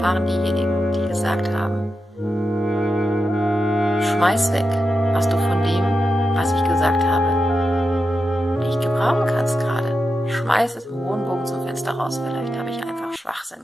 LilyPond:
<<
  \new Staff \with { instrumentName = "Clarinet" } { \time 6/8 \key f \minor \tempo 4. = 56 des''4. c''4 r8 | bes'4. f''4. | e''4. g''4. | aes''4. f''8 r4 |
ees''4. des''4 bes'8 | aes'4. r4. | }
  \new Staff \with { instrumentName = "Alto saxophone" } { \time 6/8 \key f \minor f'4. f'4 r8 | f'4. f'4. | g'2. | aes'2.~ |
aes'4. g'4 r8 | f'4. e'4 r8 | }
  \new Staff \with { instrumentName = "Tenor saxophone" } { \time 6/8 \key f \minor aes4. aes4 r8 | aes4. aes4. | bes2. | c'2. |
des'2~ des'8 r8 | c'4. c'8 bes8 e'8 | }
  \new Staff \with { instrumentName = "Bass clarinet" } { \clef bass \time 6/8 \key f \minor f,4. g,4 r8 | aes,2. | g,2. | f,2. |
bes,2~ bes,8 r8 | c2~ c8 r8 | }
>>